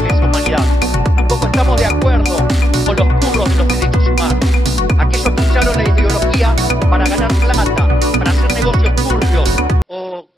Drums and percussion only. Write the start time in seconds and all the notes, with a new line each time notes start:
0.10 kick, closed hi-hat, claves
0.22 mid tom
0.34 open hi-hat
0.46 closed hi-hat, claves
0.58 kick, snare, closed hi-hat, mid tom
0.82 open hi-hat, claves
0.94 closed hi-hat, mid tom
1.06 kick, closed hi-hat
1.18 claves
1.30 open hi-hat, mid tom
1.42 closed hi-hat
1.54 kick, snare, closed hi-hat, claves
1.66 mid tom
1.78 open hi-hat
1.90 closed hi-hat, claves
2.02 kick, closed hi-hat, mid tom
2.26 open hi-hat, claves
2.38 closed hi-hat, mid tom
2.50 kick, snare, closed hi-hat
2.62 claves
2.74 open hi-hat, mid tom
2.86 closed hi-hat
2.98 kick, closed hi-hat, claves
3.10 mid tom
3.22 snare, open hi-hat
3.34 open hi-hat, claves
3.46 kick, snare, closed hi-hat, mid tom
3.70 open hi-hat, claves
3.82 closed hi-hat, mid tom
3.94 kick, closed hi-hat, mid tom
4.18 open hi-hat, claves
4.30 closed hi-hat, mid tom
4.42 kick, snare, closed hi-hat
4.54 claves
4.66 open hi-hat, mid tom
4.78 closed hi-hat
4.90 kick, closed hi-hat, claves
5.02 mid tom
5.14 open hi-hat
5.26 closed hi-hat, claves
5.38 kick, snare, closed hi-hat, mid tom
5.62 open hi-hat, claves
5.74 closed hi-hat, mid tom
5.86 kick, closed hi-hat
5.98 claves
6.10 open hi-hat, mid tom
6.22 closed hi-hat
6.34 kick, snare, closed hi-hat, claves
6.46 mid tom
6.58 open hi-hat
6.70 closed hi-hat, claves
6.82 kick, closed hi-hat, mid tom
7.06 snare, open hi-hat, claves
7.18 closed hi-hat, mid tom
7.30 kick, snare, closed hi-hat
7.42 claves
7.54 open hi-hat, mid tom
7.66 closed hi-hat
7.78 kick, closed hi-hat, claves
7.90 mid tom
8.02 open hi-hat
8.14 closed hi-hat, claves
8.26 kick, snare, closed hi-hat, mid tom
8.50 open hi-hat, claves
8.62 closed hi-hat, mid tom
8.74 kick, closed hi-hat
8.86 claves
8.98 open hi-hat, mid tom
9.10 closed hi-hat
9.22 kick, snare, closed hi-hat, claves
9.34 mid tom
9.46 open hi-hat
9.58 closed hi-hat, claves
9.70 kick, closed hi-hat, mid tom